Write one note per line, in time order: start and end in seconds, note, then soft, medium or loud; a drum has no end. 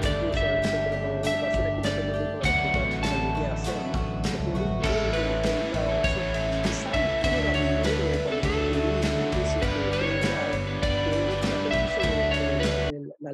0.00 0.21 G1 loud
0.00 2.11 G3 medium
0.00 0.33 G3 medium
0.00 2.43 A3 medium
0.00 0.33 A3 medium
0.00 2.12 D4 loud
0.00 0.33 D4 medium
0.00 2.13 G4 loud
0.00 0.31 G4 medium
0.00 kick loud
0.00 closed hi-hat medium
0.05 0.33 D5 medium
0.32 1.27 G1 medium
0.32 0.62 A3 soft
0.32 0.62 D4 soft
0.32 0.63 G4 medium
0.32 kick medium
0.37 1.21 E5 medium
0.62 0.93 G3 medium
0.62 0.93 A3 medium
0.62 0.92 D4 medium
0.62 0.91 G4 medium
0.62 snare loud
0.62 closed hi-hat medium
0.92 1.22 A3 soft
0.92 1.23 D4 medium
0.92 1.23 G4 medium
1.23 1.54 G3 medium
1.23 1.54 A3 medium
1.23 1.54 D4 medium
1.23 1.52 G4 medium
1.23 1.81 E5 loud
1.23 closed hi-hat medium
1.53 2.24 G1 medium
1.53 1.84 A3 soft
1.53 1.84 D4 soft
1.53 1.83 G4 medium
1.53 kick medium
1.83 2.14 G3 medium
1.83 2.14 A3 medium
1.83 2.14 D4 medium
1.83 2.12 G4 medium
1.83 2.40 D5 medium
1.83 snare medium
1.83 closed hi-hat medium
2.14 2.45 A3 soft
2.14 2.44 D4 soft
2.14 2.44 G4 soft
2.42 2.56 D2 loud
2.42 4.81 D3 medium
2.42 2.74 D3 medium
2.42 4.81 F#3 loud
2.42 2.75 F#3 medium
2.42 4.81 A3 loud
2.42 4.82 D4 medium
2.42 4.82 F#4 loud
2.42 3.06 F#5 loud
2.42 kick loud
2.42 closed hi-hat medium
2.46 2.75 A3 medium
2.46 2.75 B3 medium
2.46 2.74 F#4 medium
2.74 3.67 A1 medium
2.74 3.04 B3 medium
2.74 3.04 F#4 medium
2.74 kick medium
2.78 3.03 A3 soft
2.90 snare soft
3.03 3.33 F#3 medium
3.03 3.34 A3 medium
3.03 3.34 B3 medium
3.03 3.34 F#4 medium
3.03 4.19 A5 loud
3.03 snare loud
3.03 closed hi-hat medium
3.35 3.65 A3 soft
3.35 3.65 B3 medium
3.35 3.64 F#4 medium
3.64 3.95 D3 medium
3.64 3.95 F#3 medium
3.64 3.95 A3 medium
3.64 3.95 B3 loud
3.64 3.94 F#4 medium
3.64 closed hi-hat medium
3.94 4.29 A1 medium
3.94 4.25 A3 soft
3.94 4.25 B3 medium
3.94 4.24 F#4 medium
3.94 kick medium
4.24 4.54 F#3 medium
4.24 4.55 A3 medium
4.24 4.55 B3 medium
4.24 4.54 F#4 medium
4.24 snare loud
4.24 closed hi-hat medium
4.40 4.53 C#2 medium
4.54 4.67 B1 medium
4.54 4.85 A3 medium
4.54 4.84 B3 medium
4.54 4.84 F#4 medium
4.69 4.82 A1 medium
4.81 5.54 A1 loud
4.81 5.42 A2 medium
4.81 5.11 A3 loud
4.81 5.12 C#4 medium
4.81 5.13 E4 medium
4.81 5.11 A4 medium
4.81 5.14 A4 medium
4.81 kick loud
4.81 crash loud
4.85 5.14 A2 medium
4.85 5.14 E3 medium
4.85 5.14 B3 medium
4.85 5.15 C#4 medium
4.85 5.14 E4 medium
5.12 5.44 A3 medium
5.12 5.43 C#4 medium
5.12 5.45 E4 medium
5.12 5.44 E4 medium
5.12 5.45 A4 medium
5.12 5.99 B4 medium
5.12 ride medium
5.16 5.45 B3 soft
5.16 5.45 C#4 medium
5.43 5.88 A2 medium
5.43 5.74 A2 medium
5.43 5.75 E3 medium
5.43 5.75 A3 medium
5.43 5.75 B3 medium
5.43 5.60 C#4 medium
5.43 5.60 E4 medium
5.43 5.73 E4 medium
5.43 5.58 A4 loud
5.43 snare loud
5.43 ride medium
5.47 5.74 C#4 medium
5.59 5.74 C#4 medium
5.59 5.76 E4 medium
5.59 5.75 A4 medium
5.74 5.97 A1 medium
5.74 6.04 B3 soft
5.74 6.04 C#4 medium
5.74 6.04 E4 medium
5.74 muted overdriven electric guitar stroke soft
5.74 ride medium
5.89 6.19 C#4 medium
5.89 6.18 E4 medium
5.89 6.17 A4 medium
6.04 6.73 A1 medium
6.04 6.33 E3 medium
6.04 6.34 B3 medium
6.04 6.34 C#4 medium
6.04 6.33 E4 medium
6.04 6.96 C#5 loud
6.04 kick loud
6.04 ride medium
6.18 6.50 C#4 medium
6.18 6.48 E4 medium
6.18 6.47 A4 medium
6.34 6.64 B3 soft
6.34 6.64 C#4 soft
6.34 6.64 E4 medium
6.34 ride medium
6.48 6.63 C#4 medium
6.48 6.64 E4 medium
6.48 6.64 A4 medium
6.48 snare soft
6.62 7.08 A2 medium
6.62 6.93 A2 medium
6.62 6.94 E3 medium
6.62 6.91 A3 medium
6.62 6.94 B3 medium
6.62 6.79 C#4 loud
6.62 6.94 C#4 medium
6.62 6.78 E4 loud
6.62 6.93 E4 medium
6.62 6.76 A4 loud
6.62 snare loud
6.62 ride medium
6.77 6.93 C#4 medium
6.77 6.94 E4 medium
6.77 6.95 A4 medium
6.93 7.05 C#2 loud
6.93 7.21 A3 medium
6.93 7.10 C#4 medium
6.93 7.25 C#4 medium
6.93 7.24 E4 medium
6.93 7.09 E4 medium
6.93 7.07 A4 medium
6.93 7.23 E5 loud
6.93 kick medium
6.93 ride medium
6.97 7.25 B3 soft
7.08 7.23 C#4 medium
7.08 7.22 E4 medium
7.08 7.21 A4 medium
7.23 8.16 D2 loud
7.23 7.51 D3 loud
7.23 7.54 D3 medium
7.23 7.54 F#3 medium
7.23 7.54 A3 medium
7.23 7.53 D4 loud
7.23 7.54 D4 medium
7.23 7.53 E4 medium
7.23 7.54 F#4 loud
7.23 7.55 A4 loud
7.23 7.54 E5 loud
7.23 kick loud
7.23 ride loud
7.53 7.81 D3 medium
7.53 7.83 A3 soft
7.53 7.83 D4 medium
7.53 7.83 D4 soft
7.53 7.83 E4 medium
7.53 7.83 F#4 medium
7.53 7.83 A4 medium
7.53 7.85 C#5 medium
7.53 ride medium
7.82 8.13 D3 medium
7.82 8.13 F#3 medium
7.82 8.13 A3 medium
7.82 8.00 D4 medium
7.82 8.14 D4 medium
7.82 8.12 E4 loud
7.82 7.98 F#4 loud
7.82 7.97 A4 loud
7.82 8.31 B4 medium
7.82 snare loud
7.82 ride loud
7.98 8.14 D4 medium
7.98 8.14 F#4 medium
7.98 8.14 A4 medium
8.13 8.42 A3 soft
8.13 8.43 D4 medium
8.13 8.43 E4 medium
8.13 muted overdriven electric guitar stroke soft
8.13 ride medium
8.28 8.61 D4 medium
8.28 8.58 F#4 medium
8.28 8.57 A4 medium
8.32 8.37 A4 medium
8.43 9.13 D2 medium
8.43 8.73 F#3 medium
8.43 8.73 A3 medium
8.43 8.74 D4 medium
8.43 8.73 E4 medium
8.43 9.30 A4 medium
8.43 kick loud
8.43 ride loud
8.58 8.90 D4 medium
8.58 8.87 F#4 medium
8.58 8.87 A4 medium
8.73 9.02 A3 soft
8.73 9.02 D4 medium
8.73 9.02 E4 medium
8.73 ride medium
8.88 9.03 D4 medium
8.88 9.03 F#4 medium
8.88 9.04 A4 medium
9.02 9.32 D3 medium
9.02 9.31 D3 medium
9.02 9.33 F#3 medium
9.02 9.33 A3 medium
9.02 9.32 D4 medium
9.02 9.19 D4 loud
9.02 9.31 E4 medium
9.02 9.18 F#4 medium
9.02 9.16 A4 loud
9.02 snare loud
9.02 ride loud
9.17 9.33 D4 medium
9.17 9.32 F#4 medium
9.17 9.33 A4 medium
9.32 9.56 D2 loud
9.32 9.61 D3 medium
9.32 9.62 A3 medium
9.32 9.62 D4 medium
9.32 9.49 D4 medium
9.32 9.63 E4 medium
9.32 9.47 F#4 medium
9.32 9.45 A4 medium
9.32 kick medium
9.32 ride medium
9.46 9.62 D4 medium
9.46 9.61 F#4 medium
9.46 9.60 A4 medium
9.61 10.33 G1 loud
9.61 9.93 G2 medium
9.61 9.93 D3 medium
9.61 9.90 G3 loud
9.61 9.92 G3 medium
9.61 9.92 B3 medium
9.61 9.93 B3 loud
9.61 9.92 D4 medium
9.61 9.91 D4 medium
9.61 9.90 G4 medium
9.61 9.93 B4 medium
9.61 9.93 B4 loud
9.61 kick loud
9.61 crash loud
9.92 10.20 G3 medium
9.92 10.21 G3 soft
9.92 10.21 B3 soft
9.92 10.22 B3 medium
9.92 10.21 D4 medium
9.92 10.22 D4 medium
9.92 10.22 G4 medium
9.92 10.23 B4 medium
9.92 10.82 C#5 medium
9.92 ride medium
10.21 10.52 G2 medium
10.21 10.52 D3 medium
10.21 10.52 G3 medium
10.21 10.53 G3 medium
10.21 10.53 B3 medium
10.21 10.37 B3 medium
10.21 10.39 D4 medium
10.21 10.52 D4 medium
10.21 10.51 G4 medium
10.21 10.35 B4 loud
10.21 snare loud
10.21 ride loud
10.36 10.53 B3 medium
10.36 10.54 D4 medium
10.36 10.53 B4 medium
10.52 10.76 G1 medium
10.52 10.82 G3 medium
10.52 10.83 B3 medium
10.52 10.83 D4 medium
10.52 10.83 G4 medium
10.52 muted overdriven electric guitar stroke medium
10.52 ride medium
10.67 10.97 B3 medium
10.67 10.99 D4 medium
10.67 10.96 B4 medium
10.82 11.53 G1 loud
10.82 11.13 G3 medium
10.82 11.12 B3 medium
10.82 11.11 D4 medium
10.82 11.10 G4 medium
10.82 11.70 D5 loud
10.82 kick loud
10.82 ride loud
10.97 11.27 B3 medium
10.97 11.28 D4 medium
10.97 11.26 B4 medium
11.11 11.41 G3 soft
11.11 11.41 B3 medium
11.11 11.42 D4 medium
11.11 11.41 G4 medium
11.11 ride medium
11.27 11.43 B3 medium
11.27 11.42 D4 medium
11.27 11.44 B4 medium
11.27 snare soft
11.41 11.72 G2 medium
11.41 11.73 D3 medium
11.41 11.73 G3 medium
11.41 11.71 G3 loud
11.41 11.73 B3 medium
11.41 11.57 B3 medium
11.41 11.73 D4 medium
11.41 11.58 D4 loud
11.41 11.72 G4 medium
11.41 11.55 B4 loud
11.41 snare loud
11.41 ride medium
11.57 11.72 B3 medium
11.57 11.71 D4 medium
11.57 11.73 B4 medium
11.71 11.85 B1 loud
11.71 12.01 G3 medium
11.71 11.88 B3 medium
11.71 12.03 B3 soft
11.71 11.89 D4 medium
11.71 12.02 D4 medium
11.71 12.03 G4 medium
11.71 11.86 B4 medium
11.71 11.99 E5 loud
11.71 kick medium
11.71 ride medium
11.75 12.03 G3 soft
11.88 12.02 B3 medium
11.88 12.02 D4 medium
11.88 12.01 B4 medium
12.00 12.32 D3 medium
12.00 12.31 D3 medium
12.00 12.33 F#3 medium
12.00 12.33 A3 medium
12.00 12.33 D4 medium
12.00 12.33 D4 loud
12.00 12.32 E5 loud
12.00 kick loud
12.00 ride medium
12.04 12.90 D2 loud
12.04 12.32 E4 medium
12.04 12.33 F#4 loud
12.04 12.34 A4 loud
12.31 12.60 D3 medium
12.31 12.61 D4 medium
12.31 12.64 D4 medium
12.31 12.63 E4 medium
12.31 12.62 F#4 medium
12.31 12.63 A4 medium
12.31 12.60 C#5 loud
12.31 ride medium
12.36 12.64 A3 soft
12.60 12.90 D3 medium
12.60 12.90 F#3 medium
12.60 12.78 D4 medium
12.60 12.77 F#4 loud
12.60 12.75 A4 loud
12.60 12.90 B4 loud
12.60 ride loud
12.64 12.90 A3 medium
12.64 12.90 D4 medium
12.64 12.90 E4 medium
12.64 snare loud
12.76 12.90 D4 medium
12.76 12.90 F#4 medium
12.76 12.90 A4 medium